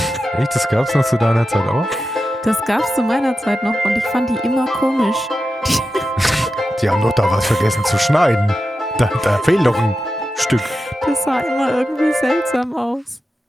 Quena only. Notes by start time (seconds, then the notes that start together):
Already playing: A5
0.27 F5
0.88 E5
1.18 G#5
1.23 G5
1.52 A5
1.60 C6
1.68 B5
1.72 A5
2.79 B5
2.84 A5
3.11 G5 G#5
3.43 F5
4.05 A5
4.69 D6
4.73 C6
5.00 B5
5.04 A5
5.32 G5
6.58 G5
6.90 B5
6.95 A5
7.21 C6
7.84 F5 G5
8.47 G5
8.79 A5
9.12 C6 D6
9.74 A5
10.38 F5
10.46 E5
10.50 F5
10.70 G5
11.01 B5
11.05 A5
11.27 G5
11.32 F5
11.95 D5
12.28 C5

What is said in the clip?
Echt? Das gab es noch zu deiner Zeit auch? Das gab es zu meiner Zeit noch und ich fand die immer komisch. Die, Die haben doch da was vergessen zu schneiden. Da, da fehlt doch ein Stück. das sah immer irgendwie seltsam aus.